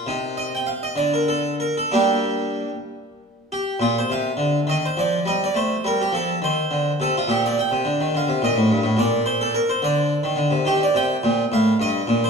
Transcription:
<<
  \new Staff \with { instrumentName = "Harpsichord" } { \time 6/8 \key g \minor \tempo 4. = 70 ees'8 ees''16 g''16 f''16 ees''16 d''16 bes'16 a'8 bes'16 a'16 | g'4. r4 g'8 | \key bes \major f'16 c''16 f''4 ees''16 c''16 d''8 ees''16 d''16 | c''8 bes'16 g'16 a'8 c''4 a'16 f'16 |
g'16 d''16 g''4 f''8 ees''4 | d''8 c''16 a'16 bes'16 c''16 d''4 r8 | \key g \minor g'16 d''16 g''4 f''8 ees''8. c''16 | }
  \new Staff \with { instrumentName = "Harpsichord" } { \clef bass \time 6/8 \key g \minor c4. d4. | <g bes d'>4. r4. | \key bes \major bes,8 c8 d8 ees8 f8 g8 | a8 g8 f8 ees8 d8 c8 |
bes,8. c16 d16 ees16 d16 c16 bes,16 a,16 g,16 a,16 | bes,4. d8. ees16 d16 c16 | \key g \minor ees8 c8 bes,8 a,8 g,8 bes,8 | }
>>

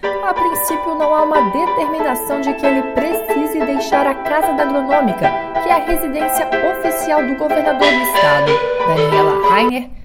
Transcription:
<<
  \new Staff \with { instrumentName = "Charango" } { \time 3/4 \key g \major \tempo 4 = 92 <g' b' d'' g'' b''>8 <b' d'' g'' b''>16 <b' d'' b''>16 <b' d'' g'' b''>8 <b' d'' g'' b''>16 <b' d'' b''>16 <g' b' d'' g'' b''>8 <b' d'' g'' b''>16 <b' d'' b''>16 | <e' a' e'' a''>8 <e' a' e'' a''>16 <e' a' a''>16 <e' a' c'' e'' a''>8 <e' a' e'' a''>16 <e' a' a''>16 <e' a' e'' a''>8 <e' a' e'' a''>16 <e' a' a''>16 | <e' g' b' e'' g''>8 <e' b' e'' g''>16 <e' b' g''>16 <e' b' e'' g''>8 <e' b' e'' g''>16 <e' b' g''>16 <e' g' b' e'' g''>8 <e' b' e'' g''>16 <e' b' g''>16 | <e' c'' e'' g''>8 <e' c'' e'' g''>16 <e' c'' g''>16 <e' g' c'' e'' g''>8 <e' c'' e'' g''>16 <e' c'' g''>16 <e' c'' e'' g''>8 <e' c'' e'' g''>16 <e' c'' g''>16 |
<g' b' d'' g'' b''>8 <b' d'' g'' b''>16 <b' d'' b''>16 <b' d'' g'' b''>8 <b' d'' g'' b''>16 <b' d'' b''>16 <g' b' d'' g'' b''>8 <b' d'' g'' b''>16 <b' d'' b''>16 | }
  \new Staff \with { instrumentName = "Pan flute" } { \time 3/4 \key g \major r2. | r2. | r2. | r2. |
e''8 d''8 b'8. a'16 g'8 a'8 | }
>>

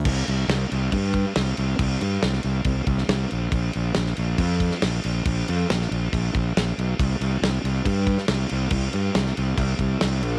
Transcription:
<<
  \new Staff \with { instrumentName = "Fingered electric bass" } { \clef bass \time 4/4 \key bes \lydian \tempo 4 = 139 c,8 c,8 c,8 c,8 g,4 c,8 c,8 | c,8 g,8 c,8 c,8 c,8 c,8 c,8 bes,,8 | bes,,8 bes,,8 bes,,8 bes,,8 f,4 bes,,8 bes,,8 | bes,,8 f,8 bes,,8 bes,,8 bes,,8 bes,,8 bes,,8 b,,8 |
c,8 c,8 c,8 c,8 g,4 c,8 c,8 | c,8 g,8 c,8 c,8 c,8 c,8 c,8 bes,,8 | }
  \new DrumStaff \with { instrumentName = "Drums" } \drummode { \time 4/4 <cymc bd>8 cymc8 <cymc sn>8 cymc8 <cymc bd>8 <cymc bd>8 <cymc sn>8 cymc8 | <cymc bd>8 cymc8 <cymc sn>16 sn16 cymc8 <cymc bd>8 <cymc bd>16 sn16 <cymc sn>8 cymc8 | <cymc bd>8 cymc8 <cymc sn>16 sn16 cymc8 <cymc bd>8 <cymc bd>16 sn16 <cymc sn>8 cymc8 | <cymc bd>8 cymc8 <cymc sn>16 sn16 cymc8 <cymc bd>8 <cymc bd>8 <cymc sn>8 cymc8 |
<cymc bd>8 cymc8 <cymc sn>8 cymc8 <cymc bd>8 <cymc bd>16 sn16 <cymc sn>8 cymc8 | <cymc bd>8 cymc8 <cymc sn>16 sn16 cymc8 <cymc bd>8 <cymc bd>8 <cymc sn>8 cymc8 | }
>>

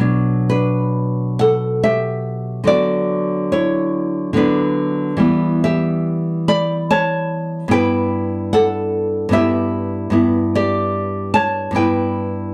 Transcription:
\new Staff \with { instrumentName = "Nylon-string guitar" } { \time 3/4 \key b \minor \tempo 4 = 72 << { r8 <d' b'>4 <a' fis''>8 <g' e''>4 | <fis' d''>4 <e' cis''>4 <d' b'>4 | r8 <g' e''>4 <d'' b''>8 <cis'' a''>4 | <b' g''>4 <a' fis''>4 <g' e''>4 |
\key e \dorian r8 <g' d''>4 <cis'' a''>8 <b' g''>4 | } \\ { <b, fis d'>2. | <d fis b>2 <d fis b>4 | <e g b>2. | <g, b e'>2 <g, b e'>4 |
<g, b e'>2 <g, b e'>4 | } >> }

